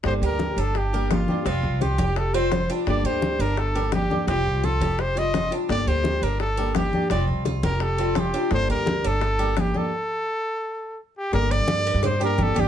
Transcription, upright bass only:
\new Staff \with { instrumentName = "Upright bass" } { \clef bass \time 4/4 \key g \minor \tempo 4 = 170 g,,8 d,4 g,,2 r8 | f,,8 c,4 f,,2 r8 | g,,8 d,4 g,,2 r8 | f,,8 c,4 f,,2 r8 |
g,,8 d,4 g,,2 r8 | f,,8 c,4 f,,2 r8 | g,,8 d,4 g,,2 r8 | r1 |
g,,8. g,4 g,4~ g,16 g,,8 g,,8 | }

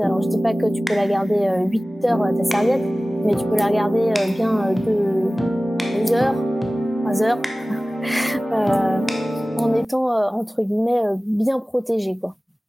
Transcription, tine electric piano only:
\new Staff \with { instrumentName = "Tine electric piano" } { \time 4/4 \key bes \major \tempo 4 = 73 <f bes c' d' g'>2 r8 <f bes c' d' g'>8 <f bes c' d' g'>4 | <f bes c' d' g'>2 r8 <f bes c' d' bes'>8 <f bes c' d' g'>8 <ees bes c' d' g'>8~ | <ees bes c' d' g'>4. r4 <ees bes c' d' a'>8 <ees bes c' d' a'>4 | }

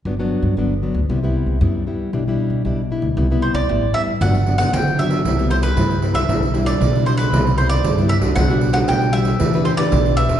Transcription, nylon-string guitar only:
\new Staff \with { instrumentName = "Nylon-string guitar" } { \time 4/4 \key g \major \tempo 4 = 116 << { <fis b d'>16 <fis b d'>8. <fis b d'>16 r16 <fis b d'>16 r16 <g b e'>16 <g b e'>8. <g b e'>8 <g b e'>8 | <g d' e'>16 <g d' e'>8. <g d' e'>16 r16 <g d' e'>16 r16 <g b e'>16 <g b e'>8. <g b e'>16 r16 <g b e'>16 r16 | <fis b d'>16 r16 <fis b d'>16 <fis b d'>8. <fis b d'>8 <g b e'>16 <g b e'>8. <g b e'>16 r16 <g b e'>16 r16 | <g d' e'>16 r16 <g d' e'>8 r16 <g d' e'>8. <g b e'>16 r16 <g b e'>8 r16 <g b e'>8 <g d' fis'>16~ |
<g d' fis'>16 <g d' fis'>8 <g d' fis'>8. <g d' fis'>16 r16 <d' g' b'>16 <d' g' b'>8 <d' g' b'>8. <d' g' b'>8 | } \\ { g,4 d4 c4 g,4 | b,4 b,4 c4 g,4 | g,4 d4 c4 g,4 | b,4 b,4 c4 g,4 |
b,4 b,4 e4 b,4 | } >> }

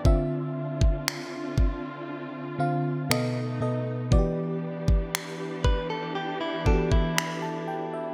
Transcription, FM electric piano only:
\new Staff \with { instrumentName = "FM electric piano" } { \time 4/4 \key d \dorian \tempo 4 = 59 << { r1 | r2. b''16 a''16 g''16 e''16 | } \\ { <d c' f' e''>4. r4 <d c' f' f''>8 <b, b a' dis''>8 <b, b a' dis''>8 | <e b fis' g' d''>4. r4 <e b fis' g' a'>4 r8 | } >> }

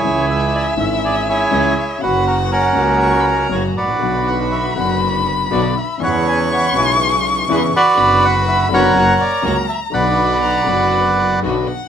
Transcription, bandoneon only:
\new Staff \with { instrumentName = "Bandoneon" } { \time 4/4 \key b \minor \tempo 4 = 122 << { cis''8 e''8 d''8 e''8 d''8 cis''4 cis''8 | b'8 ais'8 ais'2 cis''8 d''8~ | d''8 fis''8 e''8 fis''8 r4 d''8 e''8 | fis''8 gis''8 fis''8 gis''8 r4 b'8 d''8~ |
d''8 fis''8 e''8 fis''4 d''8 cis''8 e''8 | fis''2. r4 | } \\ { <e' gis'>4. r8 gis'8 <e' gis'>4. | fis'4 <cis' fis'>2 r8 <fis' b'>8~ | <fis' b'>4. r2 r8 | <b' cis''>2 r4. <fis' b'>8~ |
<fis' b'>4. <ais' cis''>2 r8 | <b' d''>2. r4 | } >> }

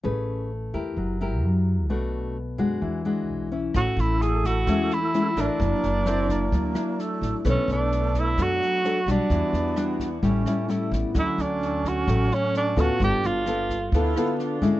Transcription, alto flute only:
\new Staff \with { instrumentName = "Alto flute" } { \time 4/4 \key a \major \tempo 4 = 130 r1 | r1 | a1 | ais4 c'8 ais4. a4 |
a2.~ a8 r8 | b2 cis'4 a8 b8 | cis'1 | d'4. r8 e'4 d'4 | }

